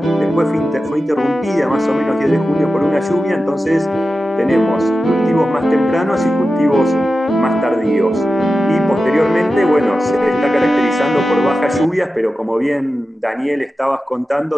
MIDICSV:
0, 0, Header, 1, 3, 480
1, 0, Start_track
1, 0, Tempo, 558140
1, 21, Time_signature, 4, 2, 24, 8
1, 10195, End_track
2, 0, Start_track
2, 0, Title_t, "Steel-string acoustic guitar"
2, 0, Program_c, 0, 25
2, 13, Note_on_c, 0, 52, 70
2, 17, Note_on_c, 0, 55, 65
2, 20, Note_on_c, 0, 62, 72
2, 25, Note_on_c, 0, 64, 70
2, 30, Note_on_c, 0, 71, 89
2, 236, Note_off_c, 0, 71, 0
2, 246, Note_on_c, 0, 71, 45
2, 251, Note_off_c, 0, 64, 0
2, 258, Note_off_c, 0, 52, 0
2, 259, Note_off_c, 0, 55, 0
2, 261, Note_off_c, 0, 62, 0
2, 261, Note_on_c, 0, 64, 41
2, 273, Note_on_c, 0, 62, 43
2, 489, Note_off_c, 0, 62, 0
2, 491, Note_on_c, 0, 55, 46
2, 495, Note_off_c, 0, 71, 0
2, 498, Note_off_c, 0, 64, 0
2, 500, Note_on_c, 0, 62, 55
2, 508, Note_on_c, 0, 64, 52
2, 517, Note_on_c, 0, 71, 49
2, 718, Note_off_c, 0, 71, 0
2, 729, Note_on_c, 0, 71, 47
2, 730, Note_off_c, 0, 64, 0
2, 737, Note_off_c, 0, 55, 0
2, 740, Note_on_c, 0, 64, 37
2, 742, Note_off_c, 0, 62, 0
2, 753, Note_on_c, 0, 62, 37
2, 1203, Note_off_c, 0, 71, 0
2, 1213, Note_on_c, 0, 71, 50
2, 1221, Note_off_c, 0, 64, 0
2, 1224, Note_on_c, 0, 64, 43
2, 1225, Note_off_c, 0, 62, 0
2, 1235, Note_on_c, 0, 62, 38
2, 1453, Note_on_c, 0, 55, 51
2, 1455, Note_off_c, 0, 62, 0
2, 1459, Note_off_c, 0, 71, 0
2, 1461, Note_off_c, 0, 64, 0
2, 1465, Note_on_c, 0, 62, 52
2, 1471, Note_on_c, 0, 64, 53
2, 1478, Note_on_c, 0, 71, 52
2, 1932, Note_off_c, 0, 55, 0
2, 1937, Note_off_c, 0, 62, 0
2, 1939, Note_on_c, 0, 52, 71
2, 1942, Note_on_c, 0, 55, 73
2, 1943, Note_off_c, 0, 71, 0
2, 1947, Note_on_c, 0, 62, 66
2, 1949, Note_off_c, 0, 64, 0
2, 1952, Note_on_c, 0, 64, 76
2, 1953, Note_on_c, 0, 71, 69
2, 2163, Note_off_c, 0, 71, 0
2, 2174, Note_on_c, 0, 71, 46
2, 2177, Note_off_c, 0, 64, 0
2, 2183, Note_off_c, 0, 52, 0
2, 2184, Note_off_c, 0, 55, 0
2, 2187, Note_off_c, 0, 62, 0
2, 2187, Note_on_c, 0, 64, 49
2, 2198, Note_on_c, 0, 62, 37
2, 2414, Note_off_c, 0, 62, 0
2, 2416, Note_on_c, 0, 55, 55
2, 2420, Note_off_c, 0, 71, 0
2, 2421, Note_off_c, 0, 64, 0
2, 2425, Note_on_c, 0, 62, 50
2, 2431, Note_on_c, 0, 64, 53
2, 2439, Note_on_c, 0, 71, 54
2, 2641, Note_off_c, 0, 71, 0
2, 2651, Note_on_c, 0, 71, 45
2, 2657, Note_off_c, 0, 64, 0
2, 2662, Note_off_c, 0, 55, 0
2, 2662, Note_off_c, 0, 62, 0
2, 2667, Note_on_c, 0, 64, 47
2, 2672, Note_on_c, 0, 62, 39
2, 3129, Note_off_c, 0, 71, 0
2, 3139, Note_on_c, 0, 71, 57
2, 3146, Note_off_c, 0, 64, 0
2, 3150, Note_off_c, 0, 62, 0
2, 3150, Note_on_c, 0, 64, 51
2, 3160, Note_on_c, 0, 62, 42
2, 3372, Note_off_c, 0, 62, 0
2, 3373, Note_on_c, 0, 55, 59
2, 3378, Note_off_c, 0, 64, 0
2, 3382, Note_on_c, 0, 62, 60
2, 3383, Note_off_c, 0, 71, 0
2, 3389, Note_on_c, 0, 64, 60
2, 3396, Note_on_c, 0, 71, 67
2, 3854, Note_on_c, 0, 53, 71
2, 3856, Note_off_c, 0, 55, 0
2, 3858, Note_off_c, 0, 62, 0
2, 3860, Note_on_c, 0, 57, 64
2, 3862, Note_off_c, 0, 64, 0
2, 3862, Note_on_c, 0, 60, 70
2, 3865, Note_off_c, 0, 71, 0
2, 3865, Note_on_c, 0, 64, 81
2, 3868, Note_on_c, 0, 69, 76
2, 4081, Note_off_c, 0, 69, 0
2, 4092, Note_on_c, 0, 69, 51
2, 4098, Note_off_c, 0, 64, 0
2, 4101, Note_off_c, 0, 53, 0
2, 4104, Note_off_c, 0, 57, 0
2, 4105, Note_off_c, 0, 60, 0
2, 4108, Note_on_c, 0, 64, 43
2, 4118, Note_on_c, 0, 60, 43
2, 4329, Note_off_c, 0, 60, 0
2, 4329, Note_on_c, 0, 53, 71
2, 4333, Note_off_c, 0, 64, 0
2, 4334, Note_on_c, 0, 57, 76
2, 4336, Note_off_c, 0, 69, 0
2, 4340, Note_on_c, 0, 60, 73
2, 4343, Note_on_c, 0, 64, 68
2, 4346, Note_on_c, 0, 69, 71
2, 4563, Note_off_c, 0, 69, 0
2, 4574, Note_on_c, 0, 69, 49
2, 4577, Note_off_c, 0, 64, 0
2, 4579, Note_off_c, 0, 53, 0
2, 4581, Note_off_c, 0, 57, 0
2, 4584, Note_off_c, 0, 60, 0
2, 4588, Note_on_c, 0, 64, 41
2, 4597, Note_on_c, 0, 60, 36
2, 4813, Note_on_c, 0, 57, 58
2, 4814, Note_off_c, 0, 60, 0
2, 4817, Note_off_c, 0, 64, 0
2, 4821, Note_off_c, 0, 69, 0
2, 4824, Note_on_c, 0, 60, 60
2, 4828, Note_on_c, 0, 64, 60
2, 4836, Note_on_c, 0, 69, 66
2, 5044, Note_off_c, 0, 69, 0
2, 5054, Note_on_c, 0, 69, 44
2, 5059, Note_off_c, 0, 64, 0
2, 5061, Note_off_c, 0, 57, 0
2, 5066, Note_off_c, 0, 60, 0
2, 5070, Note_on_c, 0, 64, 45
2, 5079, Note_on_c, 0, 60, 44
2, 5291, Note_off_c, 0, 60, 0
2, 5294, Note_on_c, 0, 53, 67
2, 5296, Note_off_c, 0, 64, 0
2, 5298, Note_on_c, 0, 57, 70
2, 5301, Note_off_c, 0, 69, 0
2, 5301, Note_on_c, 0, 60, 71
2, 5306, Note_on_c, 0, 64, 67
2, 5310, Note_on_c, 0, 69, 68
2, 5768, Note_off_c, 0, 53, 0
2, 5771, Note_off_c, 0, 57, 0
2, 5776, Note_off_c, 0, 60, 0
2, 5778, Note_on_c, 0, 53, 76
2, 5779, Note_off_c, 0, 64, 0
2, 5782, Note_on_c, 0, 57, 68
2, 5783, Note_off_c, 0, 69, 0
2, 5786, Note_on_c, 0, 60, 74
2, 5789, Note_on_c, 0, 64, 82
2, 5793, Note_on_c, 0, 69, 76
2, 6011, Note_off_c, 0, 69, 0
2, 6021, Note_on_c, 0, 69, 46
2, 6023, Note_off_c, 0, 53, 0
2, 6023, Note_off_c, 0, 64, 0
2, 6024, Note_off_c, 0, 57, 0
2, 6027, Note_off_c, 0, 60, 0
2, 6034, Note_on_c, 0, 64, 49
2, 6254, Note_on_c, 0, 53, 73
2, 6257, Note_off_c, 0, 64, 0
2, 6258, Note_on_c, 0, 57, 72
2, 6261, Note_off_c, 0, 69, 0
2, 6263, Note_on_c, 0, 60, 77
2, 6267, Note_on_c, 0, 64, 76
2, 6272, Note_on_c, 0, 69, 77
2, 6483, Note_off_c, 0, 69, 0
2, 6493, Note_on_c, 0, 69, 51
2, 6495, Note_off_c, 0, 64, 0
2, 6500, Note_off_c, 0, 53, 0
2, 6502, Note_off_c, 0, 57, 0
2, 6505, Note_off_c, 0, 60, 0
2, 6506, Note_on_c, 0, 64, 44
2, 6516, Note_on_c, 0, 60, 38
2, 6735, Note_off_c, 0, 60, 0
2, 6736, Note_on_c, 0, 57, 65
2, 6739, Note_off_c, 0, 69, 0
2, 6740, Note_off_c, 0, 64, 0
2, 6745, Note_on_c, 0, 60, 63
2, 6750, Note_on_c, 0, 64, 67
2, 6757, Note_on_c, 0, 69, 70
2, 6968, Note_off_c, 0, 69, 0
2, 6979, Note_off_c, 0, 64, 0
2, 6979, Note_on_c, 0, 69, 54
2, 6980, Note_off_c, 0, 57, 0
2, 6985, Note_off_c, 0, 60, 0
2, 6990, Note_on_c, 0, 64, 48
2, 7001, Note_on_c, 0, 60, 41
2, 7213, Note_off_c, 0, 60, 0
2, 7215, Note_on_c, 0, 53, 66
2, 7219, Note_off_c, 0, 64, 0
2, 7220, Note_on_c, 0, 57, 75
2, 7222, Note_off_c, 0, 69, 0
2, 7224, Note_on_c, 0, 60, 73
2, 7229, Note_on_c, 0, 64, 76
2, 7234, Note_on_c, 0, 69, 89
2, 7693, Note_off_c, 0, 57, 0
2, 7696, Note_on_c, 0, 55, 73
2, 7698, Note_off_c, 0, 60, 0
2, 7699, Note_off_c, 0, 53, 0
2, 7701, Note_on_c, 0, 62, 71
2, 7706, Note_off_c, 0, 64, 0
2, 7708, Note_off_c, 0, 69, 0
2, 7709, Note_on_c, 0, 67, 79
2, 7711, Note_on_c, 0, 71, 85
2, 7922, Note_off_c, 0, 71, 0
2, 7932, Note_on_c, 0, 71, 55
2, 7934, Note_off_c, 0, 67, 0
2, 7939, Note_off_c, 0, 55, 0
2, 7942, Note_off_c, 0, 62, 0
2, 7945, Note_on_c, 0, 67, 50
2, 7955, Note_on_c, 0, 62, 39
2, 8164, Note_off_c, 0, 62, 0
2, 8166, Note_on_c, 0, 55, 79
2, 8169, Note_off_c, 0, 67, 0
2, 8174, Note_on_c, 0, 62, 69
2, 8175, Note_off_c, 0, 71, 0
2, 8179, Note_on_c, 0, 67, 78
2, 8185, Note_on_c, 0, 71, 77
2, 8395, Note_off_c, 0, 71, 0
2, 8405, Note_on_c, 0, 71, 46
2, 8409, Note_off_c, 0, 67, 0
2, 8414, Note_off_c, 0, 55, 0
2, 8418, Note_off_c, 0, 62, 0
2, 8419, Note_on_c, 0, 67, 39
2, 8428, Note_on_c, 0, 62, 40
2, 8644, Note_off_c, 0, 62, 0
2, 8646, Note_on_c, 0, 55, 58
2, 8651, Note_off_c, 0, 67, 0
2, 8653, Note_off_c, 0, 71, 0
2, 8655, Note_on_c, 0, 62, 65
2, 8661, Note_on_c, 0, 67, 67
2, 8670, Note_on_c, 0, 71, 66
2, 8875, Note_off_c, 0, 71, 0
2, 8885, Note_on_c, 0, 71, 51
2, 8889, Note_off_c, 0, 67, 0
2, 8893, Note_off_c, 0, 55, 0
2, 8897, Note_off_c, 0, 62, 0
2, 8899, Note_on_c, 0, 67, 46
2, 8911, Note_on_c, 0, 62, 43
2, 9120, Note_off_c, 0, 62, 0
2, 9126, Note_off_c, 0, 67, 0
2, 9126, Note_on_c, 0, 55, 80
2, 9129, Note_off_c, 0, 71, 0
2, 9131, Note_on_c, 0, 62, 80
2, 9136, Note_on_c, 0, 67, 84
2, 9139, Note_on_c, 0, 71, 84
2, 9602, Note_off_c, 0, 62, 0
2, 9604, Note_off_c, 0, 55, 0
2, 9608, Note_on_c, 0, 55, 90
2, 9613, Note_off_c, 0, 71, 0
2, 9613, Note_on_c, 0, 62, 94
2, 9614, Note_off_c, 0, 67, 0
2, 9618, Note_on_c, 0, 67, 93
2, 9623, Note_on_c, 0, 71, 97
2, 9840, Note_off_c, 0, 71, 0
2, 9851, Note_on_c, 0, 71, 62
2, 9852, Note_off_c, 0, 55, 0
2, 9852, Note_off_c, 0, 67, 0
2, 9855, Note_off_c, 0, 62, 0
2, 9862, Note_on_c, 0, 67, 50
2, 9873, Note_on_c, 0, 62, 49
2, 10087, Note_off_c, 0, 62, 0
2, 10090, Note_on_c, 0, 55, 93
2, 10091, Note_off_c, 0, 67, 0
2, 10093, Note_off_c, 0, 71, 0
2, 10098, Note_on_c, 0, 62, 83
2, 10101, Note_on_c, 0, 67, 102
2, 10107, Note_on_c, 0, 71, 102
2, 10195, Note_off_c, 0, 55, 0
2, 10195, Note_off_c, 0, 62, 0
2, 10195, Note_off_c, 0, 67, 0
2, 10195, Note_off_c, 0, 71, 0
2, 10195, End_track
3, 0, Start_track
3, 0, Title_t, "Trombone"
3, 0, Program_c, 1, 57
3, 25, Note_on_c, 1, 55, 74
3, 276, Note_on_c, 1, 57, 75
3, 289, Note_off_c, 1, 55, 0
3, 760, Note_off_c, 1, 57, 0
3, 1001, Note_on_c, 1, 59, 100
3, 1235, Note_on_c, 1, 55, 83
3, 1248, Note_off_c, 1, 59, 0
3, 1470, Note_off_c, 1, 55, 0
3, 1476, Note_on_c, 1, 57, 94
3, 1918, Note_off_c, 1, 57, 0
3, 1959, Note_on_c, 1, 55, 75
3, 3120, Note_off_c, 1, 55, 0
3, 3159, Note_on_c, 1, 55, 82
3, 3871, Note_on_c, 1, 57, 80
3, 3884, Note_off_c, 1, 55, 0
3, 4349, Note_on_c, 1, 59, 84
3, 4361, Note_off_c, 1, 57, 0
3, 4828, Note_off_c, 1, 59, 0
3, 4840, Note_on_c, 1, 60, 85
3, 5180, Note_off_c, 1, 60, 0
3, 5211, Note_on_c, 1, 60, 83
3, 5563, Note_on_c, 1, 62, 80
3, 5576, Note_off_c, 1, 60, 0
3, 5800, Note_on_c, 1, 60, 97
3, 5813, Note_off_c, 1, 62, 0
3, 6282, Note_on_c, 1, 64, 92
3, 6295, Note_off_c, 1, 60, 0
3, 6754, Note_off_c, 1, 64, 0
3, 6999, Note_on_c, 1, 55, 95
3, 7714, Note_on_c, 1, 57, 101
3, 7727, Note_off_c, 1, 55, 0
3, 8192, Note_on_c, 1, 59, 106
3, 8204, Note_off_c, 1, 57, 0
3, 8427, Note_off_c, 1, 59, 0
3, 8431, Note_on_c, 1, 59, 120
3, 10195, Note_off_c, 1, 59, 0
3, 10195, End_track
0, 0, End_of_file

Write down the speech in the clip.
después fue interrumpida más o menos 10 de junio por una lluvia, entonces tenemos cultivos más tempranos y cultivos más tardíos. Y posteriormente, bueno, se está caracterizando por bajas lluvias, pero como bien Daniel estabas contando,